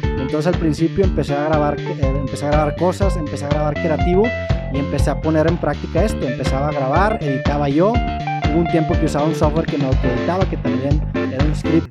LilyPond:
<<
  \new Staff \with { instrumentName = "Clean electric guitar" } { \time 4/4 \key d \minor \tempo 4 = 122 a'4. r4 f'8 \tuplet 3/2 { g'4 a'8 } | c''4 d''8 r8 c''4 d''8 e''8 | f''8 e''4 c''4. r4 | \tuplet 3/2 { c''4 d''8 } c''8 c''8 \tuplet 3/2 { d''8 f''8 d''8 } r4 |
\tuplet 3/2 { f''4 g''8 } f''8 f''8 \tuplet 3/2 { d''8 c''8 a'8 } r4 | r16 <c' f' a' d''>16 <c' f' a' d''>16 r8. <c' f' a' d''>8 r8 <c' f' a' d''>16 r8. <c' e' a' c''>16 r16 | }
  \new Staff \with { instrumentName = "Slap bass" } { \clef bass \time 4/4 \key d \minor d,16 d,16 d8 d,8 d8 d,8 d8 d,8 d8 | g,,16 g,,16 g,8 g,,8 g,8 g,,8 g,8 g,,8 f,8~ | f,16 f,,16 f,8 f,,8 f,8 f,,8 f,8 f,,8 d,8~ | d,16 d,16 d8 d,8 d8 d,8 d8 d,8 d8 |
d,16 d,16 d8 d,8 d8 d,8 d8 d,8 d8 | g,,16 g,,16 g,8 g,,8 g,8 g,,8 g,8 g,,8 f,8 | }
  \new DrumStaff \with { instrumentName = "Drums" } \drummode { \time 4/4 <hh bd>8 hho8 <hc hh bd sn>8 hho8 <hh bd>8 hho8 <hc hh bd sn>8 hho8 | <hh bd>8 hho8 <hc hh bd sn>8 hho8 <hh bd>8 hho8 <hc hh bd sn>8 hho8 | <hh bd>8 hho8 <hc hh bd sn>8 hho8 <hh bd>8 hho8 <hc hh bd sn>8 hho8 | <hh bd>8 hho8 <hc hh bd sn>8 hho8 <hh bd>8 hho8 <hc hh bd sn>8 hho8 |
<hh bd>8 hho8 <hc hh bd sn>8 hho8 <hh bd sn>16 sn16 <hho sn>16 sn16 <hh bd sn>16 sn16 <hho sn>16 sn16 | <cymc hh bd>8 hho8 <hc hh bd sn>8 hho8 <hh bd>8 hho8 <hc hh bd sn>8 hho8 | }
>>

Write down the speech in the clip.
Entonces al principio empecé a grabar, eh, empecé a grabar cosas, empecé a grabar creativo y empecé a poner en práctica esto. Empezaba a grabar, editaba yo. Hubo un tiempo que usaba un software que me autoeditaba, que también era un script